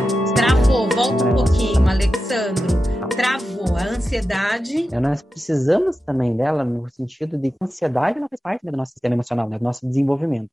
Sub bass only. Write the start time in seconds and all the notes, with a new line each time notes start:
0.64 A1
1.46 E2
1.74 C#2
2.01 A1
2.84 G1
3.66 D2
3.94 G1
4.22 A#1
5.04 G1
5.86 D2
6.27 D1
6.69 C#2